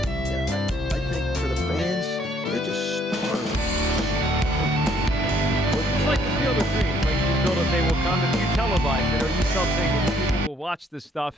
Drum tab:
CC |----------------|----------------|x---x---x---x---|x---x---x---x---|
HH |x-x-x-x-x-x-x-x-|----------------|----------------|----------------|
SD |----------------|------------oooo|----o-------o---|----o-------o---|
BD |o-----o-o-------|----------------|o-------o-----o-|--------o-----o-|

CC |x---x---x---x---|x---x-x-x---x---|
HH |----------------|----------------|
SD |----o-------o---|----o-------o---|
BD |o-------o-----o-|o-----o-------o-|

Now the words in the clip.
yeah, I I think for the fans, they're just starving, starving. Yeah, they want for fun. football. It's like the Field of Dreams. Like if you build it, they will come. If you televise it or you sell tickets, people will watch this stuff.